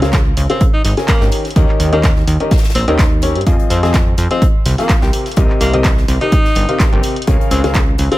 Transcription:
Already playing: C#2
0.02 C#3 C4 C#4 G#4 A#4 F5, snare, closed hi-hat
0.13 kick, snare, clap, closed hi-hat
0.37 C#2, closed hi-hat, open hi-hat
0.50 C#3 C4 C#4 G#4 A#4 F5, closed hi-hat
0.61 kick, closed hi-hat
0.73 D#4
0.84 G#1 D#4, snare, closed hi-hat, open hi-hat
0.97 C#3 C#4 G#4 A#4 G#5, snare, closed hi-hat
1.08 A#3, kick, snare, clap, closed hi-hat
1.21 G#1 D#3 C#4 G4 A#4 G5, snare
1.32 closed hi-hat, open hi-hat
1.45 snare, closed hi-hat
1.50 closed hi-hat
1.56 D#2 D#3 C#4 G4 A#4 D#5, kick, closed hi-hat
1.69 clap
1.80 D#2, closed hi-hat, open hi-hat
1.93 D#3 A#3 C#4 G4 A#4 D#5, closed hi-hat
2.03 A#3, kick, snare, clap, closed hi-hat
2.16 snare
2.27 D#2, closed hi-hat, open hi-hat
2.40 D#3 C#4 G4 A#4 D#5, closed hi-hat
2.51 kick, snare, closed hi-hat
2.58 snare, closed hi-hat
2.63 snare, closed hi-hat
2.70 snare, closed hi-hat
2.75 A#1 C4, closed hi-hat, open hi-hat
2.88 D#2 D#3 C4 C#4 G4 A#4 D#5, closed hi-hat
2.99 kick, snare, clap, closed hi-hat
3.22 C#4 G4 A#4 C#5, closed hi-hat, open hi-hat
3.35 G2, closed hi-hat
3.41 closed hi-hat
3.47 F2 F3 C4 F4 G#4 D#5, kick, closed hi-hat
3.59 closed hi-hat
3.70 F2 C4, closed hi-hat, open hi-hat
3.83 F3 C4 F4 G#4 D#5, snare, closed hi-hat
3.94 kick, snare, clap, closed hi-hat
4.18 F2, closed hi-hat, open hi-hat
4.31 F3 C4 F4 G#4 D#5, closed hi-hat
4.42 kick, closed hi-hat
4.66 C2, snare, closed hi-hat, open hi-hat
4.78 F3 A#3 C4 F4 G#4 F5, snare, closed hi-hat
4.89 kick, snare, clap, closed hi-hat
5.02 C2 C3 C4 G4 A#4 G5, snare
5.13 closed hi-hat, open hi-hat
5.26 snare, closed hi-hat
5.31 closed hi-hat
5.37 C2 C3 C4 G4 A#4 D#5, kick, closed hi-hat
5.50 clap
5.61 C2 A#3, closed hi-hat, open hi-hat
5.74 C3 C4 G4 A#4 D#5, closed hi-hat
5.84 kick, snare, clap, closed hi-hat
5.97 snare
6.08 C2, closed hi-hat, open hi-hat
6.21 C3 C4 D#4 G4 A#4 D#5, closed hi-hat
6.32 kick, closed hi-hat
6.45 snare
6.55 G1, closed hi-hat, open hi-hat
6.69 C3 C4 G4 A#4 F5, closed hi-hat
6.80 kick, snare, clap, closed hi-hat
6.92 G1 C3 C4 G4 A#4 G5
7.03 closed hi-hat, open hi-hat
7.16 closed hi-hat
7.22 closed hi-hat
7.27 C#2 C#3 C#4 G#4 A#4 F5, kick, closed hi-hat
7.41 closed hi-hat
7.51 C#2 C4, closed hi-hat, open hi-hat
7.63 C#3 C4 C#4 G#4 A#4 F5, snare, closed hi-hat
7.74 kick, snare, clap, closed hi-hat
7.98 C#2, closed hi-hat, open hi-hat
8.12 C#3 C4 C#4 G#4 A#4 F5, closed hi-hat

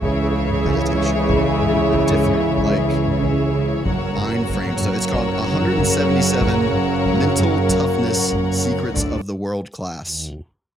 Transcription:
Already playing: C#2 C#3 E3 G#3 E4 G#4 C#5 E5
0.02 C#4, taiko
0.36 C#3
0.50 taiko low-mid
0.66 C#3, taiko
0.99 C#3
1.29 C#3, taiko
1.62 C#4, taiko low-mid
1.94 C#4, taiko
2.10 taiko low-mid
2.26 C#3, taiko low-mid
2.58 C#4, taiko
2.90 C#3
3.06 taiko low-mid
3.21 C#3, taiko
3.53 C#3
3.84 F#1 F#2 C#3 F#3 A#3 C#4 A#4 C#5 F#5 A#5 E6, taiko
4.16 F#3, taiko low-mid
4.50 F#3, taiko
4.66 taiko low-mid
4.82 F#2, taiko low-mid
5.13 F#3, taiko
5.46 F#2
5.62 taiko low-mid
5.78 F#2, taiko
6.11 F#2
6.41 F#2, taiko
6.73 F#3, taiko low-mid
7.05 F#3, taiko
7.21 taiko low-mid
7.38 F#2, taiko low-mid
7.69 F#3, taiko
8.01 F#2
8.17 taiko low-mid
8.32 F#2, taiko
8.65 F#2
8.95 D2 A2 D3 F#3 A3 D4 A4 D5 F#5 D6 E6, taiko

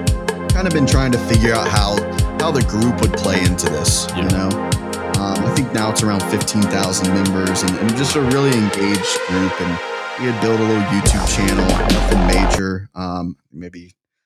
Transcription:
Already playing: F2 F3 G#3 C4 C5
0.07 kick, closed hi-hat
0.28 cross-stick, closed hi-hat
0.50 kick, closed hi-hat
0.71 closed hi-hat
0.92 kick, closed hi-hat
1.13 closed hi-hat
1.34 kick, closed hi-hat
1.45 cross-stick
1.55 closed hi-hat
1.66 cross-stick
1.76 kick, closed hi-hat
1.97 cross-stick, closed hi-hat
2.19 kick, closed hi-hat
2.40 cross-stick, closed hi-hat
2.61 kick, closed hi-hat
2.82 closed hi-hat
3.03 kick, closed hi-hat
3.14 cross-stick
3.24 closed hi-hat
3.35 cross-stick
3.45 kick, closed hi-hat
3.66 cross-stick, closed hi-hat
3.88 kick, closed hi-hat
4.09 closed hi-hat
4.30 A#4, kick, closed hi-hat, riser
4.51 closed hi-hat
4.72 kick, closed hi-hat
4.93 closed hi-hat
5.14 kick, closed hi-hat
5.35 closed hi-hat
5.57 kick, closed hi-hat
5.78 closed hi-hat
5.99 kick, closed hi-hat
6.20 closed hi-hat
6.41 kick, closed hi-hat
6.62 closed hi-hat
6.83 kick, closed hi-hat
7.04 closed hi-hat
7.26 kick, closed hi-hat
7.47 closed hi-hat
7.68 kick, closed hi-hat
7.89 kick, closed hi-hat
8.10 kick, closed hi-hat
8.31 kick, closed hi-hat
8.52 kick, closed hi-hat
8.73 kick, closed hi-hat
8.95 kick, closed hi-hat
9.16 kick, closed hi-hat
10.21 swell
11.06 F1 G#3 C4 F4, kick, closed hi-hat, crash, impact
11.27 closed hi-hat
11.48 closed hi-hat
11.59 cross-stick
11.69 F1, snare, open hi-hat
11.80 cross-stick
11.90 snare, clap, closed hi-hat
12.12 cross-stick, closed hi-hat
12.33 closed hi-hat
12.54 F1, kick, cross-stick, open hi-hat

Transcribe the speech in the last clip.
kind of been trying to figure out how how the group would play into this. Yeah. You know, um, I think now it's around 15,000 members and, and just wow. a really engaged group. And we had built a little YouTube channel, nothing major, um, maybe